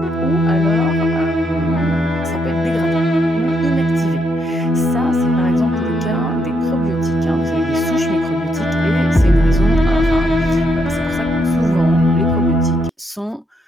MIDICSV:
0, 0, Header, 1, 5, 480
1, 0, Start_track
1, 0, Tempo, 1132075
1, 42, Time_signature, 4, 2, 24, 8
1, 5467, End_track
2, 0, Start_track
2, 0, Title_t, "Singing bowl"
2, 0, Program_c, 0, 14
2, 0, Note_on_c, 0, 71, 52
2, 3888, Note_off_c, 0, 71, 0
2, 5467, End_track
3, 0, Start_track
3, 0, Title_t, "Horsehead fiddle"
3, 0, Program_c, 1, 110
3, 9, Note_on_c, 1, 66, 65
3, 33, Note_on_c, 1, 64, 97
3, 39, Note_off_c, 1, 66, 0
3, 752, Note_on_c, 1, 62, 83
3, 759, Note_off_c, 1, 64, 0
3, 993, Note_on_c, 1, 64, 104
3, 999, Note_off_c, 1, 62, 0
3, 1468, Note_off_c, 1, 64, 0
3, 1470, Note_on_c, 1, 64, 88
3, 1819, Note_off_c, 1, 64, 0
3, 1954, Note_on_c, 1, 59, 90
3, 2429, Note_on_c, 1, 57, 84
3, 2436, Note_off_c, 1, 59, 0
3, 2663, Note_on_c, 1, 59, 72
3, 2669, Note_off_c, 1, 57, 0
3, 2702, Note_on_c, 1, 57, 62
3, 2708, Note_off_c, 1, 59, 0
3, 2735, Note_on_c, 1, 59, 74
3, 2742, Note_off_c, 1, 57, 0
3, 2912, Note_on_c, 1, 64, 89
3, 2918, Note_off_c, 1, 59, 0
3, 3632, Note_off_c, 1, 64, 0
3, 3634, Note_on_c, 1, 62, 82
3, 3882, Note_on_c, 1, 64, 101
3, 3888, Note_off_c, 1, 62, 0
3, 4602, Note_on_c, 1, 62, 86
3, 4608, Note_off_c, 1, 64, 0
3, 4841, Note_on_c, 1, 59, 82
3, 4848, Note_off_c, 1, 62, 0
3, 5467, Note_off_c, 1, 59, 0
3, 5467, End_track
4, 0, Start_track
4, 0, Title_t, "Synth drone"
4, 0, Program_c, 2, 95
4, 0, Note_on_c, 2, 40, 69
4, 0, Note_on_c, 2, 52, 65
4, 3881, Note_off_c, 2, 52, 0
4, 3884, Note_off_c, 2, 40, 0
4, 3886, Note_on_c, 2, 52, 74
4, 3889, Note_on_c, 2, 40, 70
4, 5467, Note_off_c, 2, 40, 0
4, 5467, Note_off_c, 2, 52, 0
4, 5467, End_track
5, 0, Start_track
5, 0, Title_t, "Impact"
5, 0, Program_c, 3, 103
5, 3882, Note_on_c, 3, 60, 76
5, 3978, Note_off_c, 3, 60, 0
5, 5467, End_track
0, 0, End_of_file